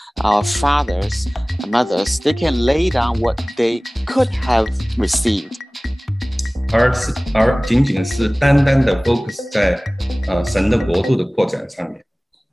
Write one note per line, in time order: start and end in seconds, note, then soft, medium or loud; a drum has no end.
0.17 0.26 C2 medium
0.17 0.22 C4 medium
0.17 shekere medium
0.31 claves soft
0.31 shekere soft
0.41 0.50 F4 medium
0.41 mid tom medium
0.55 0.83 C2 medium
0.55 0.57 C4 medium
0.55 0.61 F4 medium
0.55 claves medium
0.55 shekere medium
0.65 shekere medium
0.79 shekere soft
0.88 1.30 C2 loud
0.88 0.93 C4 medium
0.88 claves soft
1.02 mid tom medium
1.02 shekere medium
1.12 claves medium
1.12 shekere medium
1.26 1.28 C4 medium
1.26 shekere soft
1.35 1.44 A#1 medium
1.35 percussion blips medium
1.49 1.56 F2 medium
1.49 claves soft
1.49 shekere medium
1.59 1.64 C4 medium
1.59 shekere medium
1.73 claves medium
1.73 shekere soft
1.83 2.03 G4 medium
1.97 1.99 C4 medium
1.97 shekere medium
2.06 2.15 C2 loud
2.06 claves soft
2.06 shekere medium
2.21 shekere soft
2.30 2.35 C4 medium
2.30 2.97 F4 medium
2.30 mid tom medium
2.30 claves medium
2.44 2.72 C2 medium
2.44 shekere medium
2.54 shekere medium
2.67 2.70 C4 medium
2.67 claves soft
2.67 shekere soft
2.77 3.19 C2 loud
2.91 mid tom medium
2.91 claves medium
2.91 shekere medium
3.01 3.06 C4 medium
3.01 shekere medium
3.15 mid tom medium
3.15 shekere soft
3.24 3.33 A#1 medium
3.24 claves soft
3.38 3.45 F2 medium
3.38 3.40 C4 medium
3.38 percussion blips medium
3.38 shekere medium
3.48 claves medium
3.48 shekere medium
3.62 shekere soft
3.72 3.77 C4 medium
3.85 claves soft
3.85 shekere medium
3.95 4.04 C2 loud
3.95 shekere medium
4.09 4.11 C4 medium
4.09 claves medium
4.09 shekere soft
4.19 mid tom medium
4.33 4.61 C2 medium
4.33 shekere medium
4.42 4.47 C4 medium
4.42 claves soft
4.42 shekere medium
4.57 shekere soft
4.66 5.08 C2 loud
4.66 claves medium
4.80 4.82 C4 medium
4.80 mid tom medium
4.80 shekere medium
4.89 shekere medium
5.04 claves soft
5.04 shekere soft
5.13 5.22 A#1 medium
5.13 5.18 C4 medium
5.13 percussion blips medium
5.27 5.34 F2 medium
5.27 claves medium
5.27 shekere medium
5.37 shekere medium
5.51 5.53 C4 medium
5.51 shekere soft
5.61 claves soft
5.75 shekere medium
5.84 5.93 C2 loud
5.84 5.89 C4 medium
5.84 claves medium
5.84 shekere medium
5.99 shekere soft
6.08 mid tom medium
6.21 6.50 C2 medium
6.21 6.24 C4 medium
6.21 claves soft
6.21 shekere medium
6.32 shekere medium
6.45 claves medium
6.45 shekere soft
6.55 6.97 C2 medium
6.55 6.60 C4 medium
6.69 mid tom medium
6.69 shekere medium
6.79 claves soft
6.79 shekere medium
6.93 6.95 C4 medium
6.93 mid tom medium
6.93 shekere soft
7.02 7.11 A#1 medium
7.02 claves medium
7.16 7.23 F2 medium
7.16 7.22 C4 medium
7.16 percussion blips medium
7.16 shekere medium
7.26 7.35 G1 medium
7.26 7.31 A#3 medium
7.26 shekere medium
7.40 7.51 A#1 medium
7.40 7.43 C4 medium
7.40 claves soft
7.40 shekere soft
7.50 7.66 G1 medium
7.50 7.53 C4 medium
7.63 7.67 C4 medium
7.63 claves medium
7.63 shekere medium
7.73 7.82 C2 loud
7.73 shekere medium
7.87 claves soft
7.87 shekere soft
7.97 8.02 C4 medium
7.97 8.06 F4 medium
7.97 mid tom medium
8.11 8.39 C2 medium
8.11 8.17 F4 medium
8.11 claves medium
8.11 shekere medium
8.21 8.24 C4 medium
8.21 shekere medium
8.34 shekere soft
8.44 8.86 C2 loud
8.44 9.02 G4 medium
8.44 claves soft
8.58 mid tom medium
8.58 shekere medium
8.67 8.73 C4 medium
8.67 claves medium
8.67 shekere medium
8.81 shekere soft
8.91 9.00 A#1 medium
8.91 8.94 C4 medium
8.91 percussion blips medium
9.05 9.11 F2 medium
9.05 9.11 G4 medium
9.05 claves soft
9.05 shekere medium
9.15 9.24 G4 medium
9.15 shekere medium
9.29 claves medium
9.29 shekere soft
9.39 9.44 C4 medium
9.53 shekere medium
9.62 9.71 C2 loud
9.62 9.65 C4 medium
9.62 claves soft
9.62 shekere medium
9.76 shekere soft
9.86 mid tom medium
9.86 claves medium
10.00 10.28 C2 medium
10.00 shekere medium
10.10 10.15 C4 medium
10.10 shekere medium
10.23 claves soft
10.23 shekere soft
10.33 10.75 C2 loud
10.33 10.36 C4 medium
10.33 10.80 F4 medium
10.47 mid tom medium
10.47 claves medium
10.47 shekere medium
10.57 shekere medium
10.71 mid tom medium
10.71 shekere soft
10.80 10.89 A#1 medium
10.80 10.85 C4 medium
10.80 claves soft
10.94 11.01 F2 medium
10.94 percussion blips medium
10.94 shekere medium
11.04 11.07 C4 medium
11.04 claves medium
11.04 shekere medium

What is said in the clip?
our fathers and mothers they can lay down what they could have received, 而是而仅仅是单单的 focus 在 呃神的国度的扩展上面。